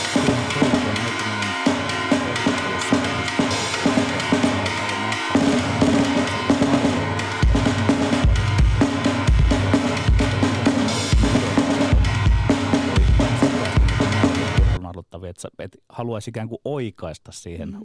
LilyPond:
\new DrumStaff \with { instrumentName = "Drums" } \drummode { \time 4/4 \tempo 4 = 130 cymr16 sn16 <cymr sn>16 cymr16 cymr16 sn16 <cymr sn>8 cymr16 cymr16 cymr8 cymr8 <cymr sn>8 | cymr8 <cymr sn>8 cymr16 sn16 cymr8 cymr16 sn16 cymr8 cymr16 sn16 hho8 | cymr16 sn16 <cymr sn>16 cymr16 cymr16 sn16 <cymr sn>8 cymr16 cymr16 cymr8 cymr8 <cymr sn>32 <cymr sn>32 <cymr sn>32 <cymr sn>32 | cymr8 <cymr sn>32 <cymr sn>32 <cymr sn>32 <cymr sn>32 cymr16 sn16 cymr8 <cymr sn>16 <cymr sn>16 <cymr sn>16 <cymr sn>16 r8 cymr16 cymr16 |
<bd cymr>16 sn16 <cymr sn>16 cymr16 <cymr sn>16 sn16 <cymr sn>16 bd16 cymr16 cymr16 <bd cymr>8 <cymr sn>8 <cymr sn>8 | <bd cymr>16 bd16 <cymr sn>8 <cymr sn>16 sn16 cymr16 bd16 <cymr sn>16 cymr16 <cymr sn>16 cymr16 <cymr sn>16 sn16 hho8 | <bd cymr>16 sn16 <cymr sn>16 cymr16 <cymr sn>16 sn16 <cymr sn>16 bd16 cymr16 cymr16 <bd cymr>8 <cymr sn>8 <cymr sn>8 | <bd cymr>16 bd16 <cymr sn>8 <cymr sn>16 sn16 cymr16 bd16 cymr16 sn16 cymr16 sn16 cymr16 cymr16 <bd cymr>8 | }